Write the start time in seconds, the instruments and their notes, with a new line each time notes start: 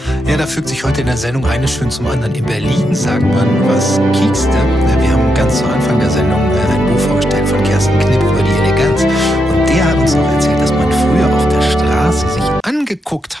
Already playing: harp C3 E4 G4, french horn section G3 E4
0.06 double bass section C2, cello section C3, harp C4, violin section E4 G4, viola section G4
0.25 double bass section C2, cello section C3, harp G4, viola section G4, violin section C5 E5
0.45 harp C4
0.65 double bass section C2, cello section C3, violin section E4 G4, harp E4, viola section G4
0.84 double bass section D2, harp D3, cello section D3, french horn section A3 F#4, viola section F#4, violin section A4 D5
0.92 timpani D3
1.00 timpani D3
1.04 double bass section D2, cello section D3, timpani D3, viola section F#4, harp F#4, violin section F#4 A4
1.15 timpani D3
1.22 timpani D3, harp D4
1.30 timpani D3
1.38 timpani D3
1.43 double bass section D2, cello section D3, timpani D3, viola section F#4, violin section A4 D5, harp A4
1.53 timpani D3
1.62 double bass section D2, timpani D3, cello section D3, harp D4, viola section F#4, violin section F#4 A4
1.70 timpani D3
1.77 timpani D3
1.83 double bass section D2, cello section D3, timpani D3, violin section D4 F#4, harp F#4, viola section F#4
1.93 timpani D3
2.01 double bass section D2, timpani D3, cello section D3, harp A3, viola section F#4, violin section A4 D5
2.09 timpani D3
2.16 timpani D3
2.23 timpani D3, harp F#4
2.31 timpani D3
2.40 double bass section D2, timpani D3, cello section D3 A3, french horn section A3, harp D4, viola section F#4
2.44 timpani D3, violin section D4 F#4
2.55 timpani D3
2.62 double bass section D2, cello section D3 F#3, timpani D3, french horn section F#3, viola section F#4, harp A4, violin section A4 D5
2.71 timpani D3
2.78 timpani D3
2.83 timpani D3, harp D4
2.92 timpani D3, french horn section G3, cello section G3
3.00 double bass section D2, timpani D3, cello section D3 B3, french horn section B3, violin section D4 F#4, viola section F#4, harp F#4
3.04 harp G2
3.09 timpani D3, harp B3
3.13 harp D4
3.18 trombone section G3 B3, viola section D4 B4, harp G4, clarinet G4, violin section G4
3.22 timpani G2, double bass section G2, cor anglais B4, flute D5, violin section G5, tam-tam
3.41 viola section G4 D5, violin section B4 D5
3.59 french horn section C4, cello section C4, viola section D4 B4, violin section A4 G5
3.78 french horn section D4, cello section D4, viola section G4 D5, violin section G4 D5
3.99 viola section D4 B4, violin section F#4 G5
4.17 harp C3, viola section G4 D5, violin section G4 D5
4.24 harp A3
4.29 harp E4
4.33 french horn section C4, viola section E4 A4, harp G4
4.37 double bass section C2, trombone section E3 A3, cello section C4, violin section A4 G5, cor anglais A4, flute E5
4.56 viola section G4 C5, violin section E5
4.76 viola section E4 A4, violin section G5
4.94 french horn section C4, cello section C4, viola section G4 C5, violin section G4 E5
5.13 viola section E4 A4, violin section A4 G5
5.32 harp D3, violin section E4 E5, viola section G4 C5
5.39 harp A3
5.43 harp D4
5.48 french horn section B3, harp F#4
5.52 double bass section D2, timpani D3, trombone section F#3, cello section B3, viola section D4 A4, violin section F#4 F#5, clarinet F#4, flute D5
5.71 viola section F#4, violin section G4 D5
5.90 viola section D4 A4, violin section F#4 F#5
6.09 cello section A3, french horn section A3, viola section F#4, violin section A4 D5
6.29 viola section D4 A4, violin section F#5
6.48 harp G2, viola section F#4, violin section D5
6.54 harp A3
6.58 harp D4
6.63 french horn section B3, harp G4
6.67 double bass section G1, timpani G2, trombone section D3, cello section B3, clarinet G4, viola section A4 B4, violin section B4
6.86 viola section G4 B4, violin section D5
7.05 cello section D4, french horn section D4, viola section A4 B4, violin section B4
7.24 cello section B3, french horn section B3, violin section G4 D5, viola section G4 B4
7.44 viola section A4 B4, violin section B4
7.54 cello section C4, french horn section C4
7.63 harp G2, cello section D#4, french horn section D#4, viola section G4 B4, violin section D5
7.68 harp A#3
7.73 harp D#4
7.77 harp G4, violin section C5
7.82 timpani G2, trombone section D#3 G3, viola section D#4 A#4, cor anglais A#4, flute D#5, violin section G5
8.01 viola section G4, violin section D#5
8.20 viola section D#4 A#4, french horn section F4, cello section F4, violin section G5
8.37 french horn section G4, viola section G4, cello section G4, violin section A#4 D#5
8.57 viola section D#4 A#4, violin section C5 G5
8.76 harp C3, viola section G4, violin section A#4 D#5
8.82 harp C4
8.87 harp E4
8.91 double bass section C2, trombone section E3, harp G4
8.96 viola section E4 C5, cello section E4, french horn section E4, violin section A4 E5, cor anglais C5, flute E5
9.14 viola section G4 E5, violin section G5
9.33 viola section E4 C5, violin section E5
9.53 cello section E4, french horn section E4, viola section G4 E5, violin section G4 G5
9.72 viola section E4 C5, violin section E5
9.90 harp D3, viola section G4 E5, violin section G5
9.96 harp A3
10.01 harp F#4
10.05 double bass section D2, harp D5
10.09 timpani D3, trombone section F#3 A3, french horn section D4, viola section D4 A4, cello section D4, violin section F#4 F#5, clarinet A4, cor anglais D5, flute F#5
10.29 viola section F#4, violin section D5
10.48 viola section D4 A4, violin section F#5
10.66 french horn section C4, cello section C4, viola section F#4, violin section D5
10.86 viola section D4 A4, violin section F#5
11.05 viola section F#4, violin section D5
11.24 viola section D4 A4, cello section D4, french horn section D4, violin section B4 F#5
11.42 viola section F#4, violin section A4 D5
11.61 viola section D4 A4, violin section F#4 F#5
11.80 viola section F#4, violin section B4 D5
11.99 viola section D4 A4, violin section A4 F#5
12.18 harp G2, viola section F#4, violin section F#4 D5
12.23 harp B3
12.28 harp G4
12.33 harp D5
12.37 double bass section G1, timpani G2, trombone section G3 B3, viola section D4 B4, violin section G4 G5, clarinet B4, flute G5
12.57 viola section G4 D5, violin section D5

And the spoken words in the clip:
Ja, da fügt sich heute in der Sendung eines schön zum anderen. In Berlin sagt man, was kiekste. Wir haben ganz zu Anfang der Sendung äh, ein Buch vorgestellt von Kersten Knipp über die Eleganz und der hat uns noch erzählt, erzählt, dass man früher auf der Straße sich angeguckt